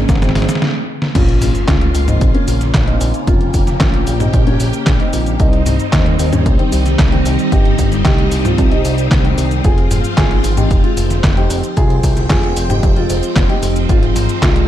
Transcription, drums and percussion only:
0.09 kick, snare, closed hi-hat, cabasa
0.16 snare
0.22 snare, closed hi-hat, cabasa
0.29 snare
0.35 snare, open hi-hat
0.42 snare
0.49 snare, closed hi-hat, cabasa
0.55 snare
0.62 snare
1.02 snare
1.15 kick, closed hi-hat, crash, cabasa
1.28 closed hi-hat
1.42 open hi-hat, high tom, cabasa
1.55 closed hi-hat, cabasa
1.68 kick, snare, clap, closed hi-hat, cabasa
1.81 closed hi-hat
1.95 open hi-hat, cabasa
2.08 closed hi-hat, high tom, cabasa
2.21 kick, closed hi-hat, cabasa
2.35 closed hi-hat
2.48 open hi-hat, cabasa
2.61 snare, closed hi-hat, cabasa
2.74 kick, snare, clap, closed hi-hat, cabasa
2.88 closed hi-hat
3.01 open hi-hat, cabasa
3.14 closed hi-hat, cabasa
3.27 kick, closed hi-hat, cabasa
3.41 closed hi-hat
3.54 kick, open hi-hat, cabasa
3.67 snare, closed hi-hat, cabasa
3.80 kick, snare, clap, closed hi-hat, cabasa
3.94 closed hi-hat
4.07 open hi-hat, cabasa
4.20 closed hi-hat, high tom, cabasa
4.33 kick, closed hi-hat, cabasa
4.47 closed hi-hat
4.60 open hi-hat, cabasa
4.73 closed hi-hat, cabasa
4.87 kick, snare, clap, closed hi-hat, cabasa
5.00 closed hi-hat
5.13 open hi-hat, cabasa
5.26 closed hi-hat, cabasa
5.40 kick, closed hi-hat, cabasa
5.53 closed hi-hat
5.66 open hi-hat, high tom, cabasa
5.80 closed hi-hat, cabasa
5.93 kick, snare, clap, closed hi-hat, cabasa
6.06 closed hi-hat
6.19 open hi-hat, cabasa
6.33 closed hi-hat, high tom, cabasa
6.46 kick, closed hi-hat, cabasa
6.59 closed hi-hat
6.72 open hi-hat, cabasa
6.86 snare, closed hi-hat, cabasa
6.99 kick, snare, clap, closed hi-hat, cabasa
7.12 closed hi-hat
7.26 open hi-hat, cabasa
7.39 closed hi-hat, cabasa
7.52 kick, closed hi-hat, cabasa
7.65 closed hi-hat
7.79 kick, open hi-hat, cabasa
7.92 snare, closed hi-hat, cabasa
8.05 kick, snare, clap, closed hi-hat, cabasa
8.18 closed hi-hat
8.32 open hi-hat, cabasa
8.45 closed hi-hat, high tom, cabasa
8.58 kick, closed hi-hat, cabasa
8.72 closed hi-hat
8.85 open hi-hat, cabasa
8.98 closed hi-hat, cabasa
9.11 kick, snare, clap, closed hi-hat, cabasa
9.25 closed hi-hat
9.38 open hi-hat, cabasa
9.51 closed hi-hat, cabasa
9.64 kick, closed hi-hat, cabasa
9.78 closed hi-hat
9.91 open hi-hat, high tom, cabasa
10.04 closed hi-hat, cabasa
10.18 kick, snare, clap, closed hi-hat, cabasa
10.31 closed hi-hat
10.44 open hi-hat, cabasa
10.57 closed hi-hat, high tom, cabasa
10.71 kick, closed hi-hat, cabasa
10.84 closed hi-hat
10.97 open hi-hat, cabasa
11.11 snare, closed hi-hat, cabasa
11.24 kick, snare, clap, closed hi-hat, cabasa
11.37 closed hi-hat
11.50 open hi-hat, cabasa
11.64 closed hi-hat, cabasa
11.77 kick, closed hi-hat, cabasa
11.90 closed hi-hat
12.03 kick, open hi-hat, cabasa
12.17 snare, closed hi-hat, cabasa
12.30 kick, snare, clap, closed hi-hat, cabasa
12.43 closed hi-hat
12.57 open hi-hat, cabasa
12.70 closed hi-hat, high tom, cabasa
12.83 kick, closed hi-hat, cabasa
12.96 closed hi-hat
13.10 open hi-hat, cabasa
13.23 closed hi-hat, cabasa
13.36 kick, snare, clap, closed hi-hat, cabasa
13.50 closed hi-hat
13.63 open hi-hat, cabasa
13.76 closed hi-hat, cabasa
13.89 kick, closed hi-hat, cabasa
14.03 closed hi-hat
14.16 open hi-hat, high tom, cabasa
14.29 closed hi-hat, cabasa
14.42 kick, snare, clap, closed hi-hat, cabasa
14.56 closed hi-hat

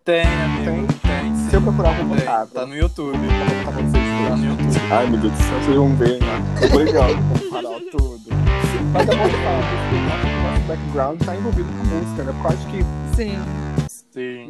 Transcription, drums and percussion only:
0.24 kick, open hi-hat
0.88 snare, open hi-hat
1.04 kick
1.37 snare
1.53 kick, open hi-hat
1.85 kick
2.17 snare, open hi-hat
2.82 kick, open hi-hat
3.30 kick
3.47 snare, open hi-hat
3.95 kick
4.11 open hi-hat
4.75 snare, open hi-hat
4.93 snare
5.40 kick, open hi-hat
6.05 snare, open hi-hat
6.21 kick
6.69 kick, open hi-hat
7.02 kick
7.34 snare, open hi-hat
7.51 snare
7.98 kick, open hi-hat
8.47 kick
8.63 snare, open hi-hat
9.12 snare
9.28 snare
9.60 high tom
9.91 mid tom
10.08 mid tom
10.23 floor tom
10.40 floor tom
10.56 kick, crash
10.89 open hi-hat
11.20 snare, open hi-hat
11.53 kick, open hi-hat
11.85 kick, open hi-hat
12.16 open hi-hat
12.48 snare, open hi-hat
12.80 kick, open hi-hat
13.13 kick, open hi-hat
13.45 open hi-hat
13.77 snare, open hi-hat

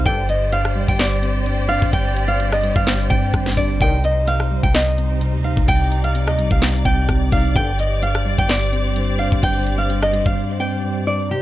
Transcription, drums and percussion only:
0.06 kick, closed hi-hat
0.29 closed hi-hat
0.52 closed hi-hat
0.65 cross-stick
0.88 kick
0.99 snare, clap, closed hi-hat
1.23 closed hi-hat
1.46 closed hi-hat
1.82 kick
1.93 kick, closed hi-hat
2.17 closed hi-hat
2.40 closed hi-hat
2.52 cross-stick
2.64 closed hi-hat
2.76 kick
2.87 snare, clap, closed hi-hat
3.10 kick
3.34 kick, cross-stick, closed hi-hat
3.46 snare
3.57 kick, open hi-hat
3.81 kick, closed hi-hat
4.04 closed hi-hat
4.27 closed hi-hat
4.40 cross-stick
4.63 kick
4.74 snare, clap, closed hi-hat
4.98 closed hi-hat
5.21 closed hi-hat
5.57 kick
5.68 kick, closed hi-hat
5.92 closed hi-hat
6.04 closed hi-hat
6.15 closed hi-hat
6.28 cross-stick
6.39 closed hi-hat
6.51 kick
6.62 snare, clap, closed hi-hat
6.85 kick
7.09 kick, cross-stick, closed hi-hat
7.32 kick, open hi-hat
7.56 kick, closed hi-hat
7.79 closed hi-hat
8.03 closed hi-hat
8.15 cross-stick
8.38 kick
8.49 snare, clap, closed hi-hat
8.73 closed hi-hat
8.96 closed hi-hat
9.32 kick
9.43 kick, closed hi-hat
9.67 closed hi-hat
9.90 closed hi-hat
10.03 cross-stick
10.14 closed hi-hat
10.26 kick

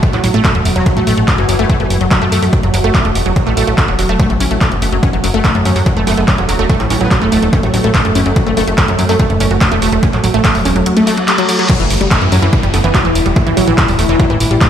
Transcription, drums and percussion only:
0.03 kick, closed hi-hat
0.13 clap, closed hi-hat
0.24 open hi-hat
0.34 closed hi-hat
0.45 kick, clap, closed hi-hat
0.55 closed hi-hat
0.65 open hi-hat
0.76 closed hi-hat
0.86 kick, closed hi-hat
0.97 closed hi-hat
1.07 open hi-hat
1.17 closed hi-hat
1.28 kick, clap, closed hi-hat
1.38 closed hi-hat
1.49 open hi-hat
1.59 closed hi-hat
1.70 kick, closed hi-hat
1.80 closed hi-hat
1.90 open hi-hat
2.01 closed hi-hat
2.11 kick, clap, closed hi-hat
2.22 closed hi-hat
2.32 open hi-hat
2.42 open hi-hat
2.53 kick, closed hi-hat
2.63 closed hi-hat
2.74 open hi-hat
2.84 closed hi-hat
2.95 kick, clap, closed hi-hat
3.05 closed hi-hat
3.15 open hi-hat
3.26 closed hi-hat
3.36 kick, closed hi-hat
3.47 clap, closed hi-hat
3.57 open hi-hat
3.67 closed hi-hat
3.78 kick, clap, closed hi-hat
3.88 closed hi-hat
3.99 open hi-hat
4.09 closed hi-hat
4.20 kick, closed hi-hat
4.30 closed hi-hat
4.40 open hi-hat
4.51 closed hi-hat
4.61 kick, clap, closed hi-hat
4.72 closed hi-hat
4.82 open hi-hat
4.92 closed hi-hat
5.03 kick, closed hi-hat
5.13 closed hi-hat
5.24 open hi-hat
5.34 closed hi-hat
5.45 kick, clap, closed hi-hat
5.55 closed hi-hat
5.65 open hi-hat
5.76 open hi-hat
5.86 kick, closed hi-hat
5.97 closed hi-hat
6.07 open hi-hat
6.17 closed hi-hat
6.28 kick, clap, closed hi-hat
6.38 closed hi-hat
6.49 open hi-hat
6.59 closed hi-hat
6.70 kick, closed hi-hat
6.80 clap, closed hi-hat
6.90 open hi-hat
7.01 closed hi-hat
7.11 kick, clap, closed hi-hat
7.22 closed hi-hat
7.32 open hi-hat
7.42 closed hi-hat
7.53 kick, closed hi-hat
7.63 closed hi-hat
7.74 open hi-hat
7.84 closed hi-hat
7.95 kick, clap, closed hi-hat
8.05 closed hi-hat
8.15 open hi-hat
8.26 closed hi-hat
8.36 kick, closed hi-hat
8.47 closed hi-hat
8.57 open hi-hat
8.67 closed hi-hat
8.78 kick, clap, closed hi-hat
8.88 closed hi-hat
8.99 open hi-hat
9.09 open hi-hat
9.20 kick, closed hi-hat
9.30 closed hi-hat
9.40 open hi-hat
9.51 closed hi-hat
9.61 kick, clap, closed hi-hat
9.72 closed hi-hat
9.82 open hi-hat
9.92 closed hi-hat
10.03 kick, closed hi-hat
10.13 clap, closed hi-hat
10.24 open hi-hat
10.34 closed hi-hat
10.45 kick, clap, closed hi-hat
10.55 open hi-hat
10.65 open hi-hat
10.76 closed hi-hat
10.86 closed hi-hat
10.97 closed hi-hat
11.07 open hi-hat
11.17 closed hi-hat
11.28 clap, closed hi-hat
11.38 closed hi-hat
11.49 open hi-hat
11.59 closed hi-hat
11.70 kick, closed hi-hat, crash
11.80 closed hi-hat
11.90 open hi-hat
12.01 closed hi-hat
12.11 kick, clap, closed hi-hat
12.22 closed hi-hat
12.32 open hi-hat
12.42 closed hi-hat
12.53 kick, closed hi-hat
12.63 closed hi-hat
12.74 open hi-hat
12.84 closed hi-hat
12.95 kick, clap, closed hi-hat
13.05 closed hi-hat
13.15 open hi-hat
13.26 closed hi-hat
13.36 kick, closed hi-hat
13.47 closed hi-hat
13.57 open hi-hat
13.67 closed hi-hat
13.78 kick, clap, closed hi-hat
13.88 open hi-hat
13.99 open hi-hat
14.09 closed hi-hat
14.20 kick, closed hi-hat
14.30 closed hi-hat
14.40 open hi-hat
14.51 closed hi-hat
14.61 kick, clap, closed hi-hat

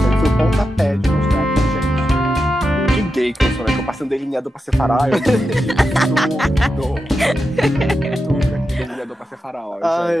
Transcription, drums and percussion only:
0.00 snare, closed hi-hat
0.25 kick, closed hi-hat
0.53 snare, closed hi-hat
0.78 closed hi-hat
1.04 kick, closed hi-hat
1.31 kick, closed hi-hat
1.56 snare, closed hi-hat
1.82 closed hi-hat
2.09 kick, closed hi-hat
2.35 snare, closed hi-hat
2.61 closed hi-hat
2.88 kick, snare
3.41 kick, snare
3.67 kick, snare
4.73 kick, closed hi-hat
5.00 closed hi-hat
5.25 snare, closed hi-hat
5.52 closed hi-hat
5.79 kick, snare, closed hi-hat
6.05 closed hi-hat
6.31 closed hi-hat
6.57 kick, closed hi-hat
6.83 closed hi-hat
7.10 snare, closed hi-hat
7.37 snare, closed hi-hat
7.63 snare, closed hi-hat
7.90 closed hi-hat
8.16 closed hi-hat
8.43 kick, closed hi-hat
8.69 closed hi-hat

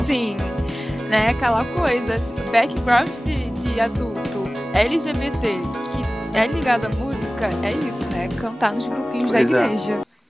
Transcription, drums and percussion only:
0.09 closed hi-hat, tambourine
0.28 closed hi-hat
0.39 kick, snare, closed hi-hat, tambourine
0.58 kick, closed hi-hat
0.68 snare, closed hi-hat, tambourine
0.88 closed hi-hat
0.98 closed hi-hat, tambourine
1.18 closed hi-hat
1.28 kick, closed hi-hat, tambourine
1.47 closed hi-hat
1.58 closed hi-hat
1.77 kick, closed hi-hat
1.87 snare, closed hi-hat, tambourine
2.07 closed hi-hat
2.17 kick, closed hi-hat, tambourine
2.36 closed hi-hat
2.47 closed hi-hat, tambourine
2.66 closed hi-hat
2.77 kick, snare, closed hi-hat, tambourine
2.96 closed hi-hat
3.06 snare, closed hi-hat, tambourine
3.26 kick, closed hi-hat
3.36 kick, closed hi-hat, tambourine
3.56 closed hi-hat
3.66 kick, closed hi-hat, tambourine
3.85 closed hi-hat
3.95 kick, closed hi-hat
4.15 closed hi-hat
4.25 snare, closed hi-hat, tambourine
4.45 closed hi-hat
4.55 closed hi-hat, tambourine
4.74 kick, closed hi-hat
4.84 closed hi-hat, tambourine
5.04 closed hi-hat
5.14 kick, snare, closed hi-hat, tambourine
5.34 kick, closed hi-hat
5.44 snare, closed hi-hat, tambourine
5.63 closed hi-hat
5.74 closed hi-hat, tambourine
5.93 closed hi-hat
6.03 kick, closed hi-hat, tambourine
6.23 closed hi-hat
6.33 closed hi-hat
6.52 kick, closed hi-hat
6.62 snare, closed hi-hat, tambourine
6.82 closed hi-hat
6.92 kick, closed hi-hat, tambourine
7.12 closed hi-hat
7.22 snare, closed hi-hat
7.41 snare, closed hi-hat
7.52 snare, closed hi-hat
7.71 snare, closed hi-hat
7.81 snare, closed hi-hat
8.01 snare, closed hi-hat
8.11 snare, closed hi-hat
8.31 snare, closed hi-hat

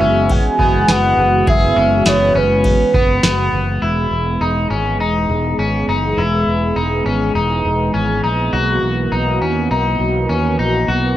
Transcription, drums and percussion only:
0.29 kick, ride
0.59 kick
0.89 snare, ride, tambourine
1.47 kick, ride
2.06 snare, ride, tambourine
2.64 kick, ride
2.94 kick
3.23 snare, ride, tambourine

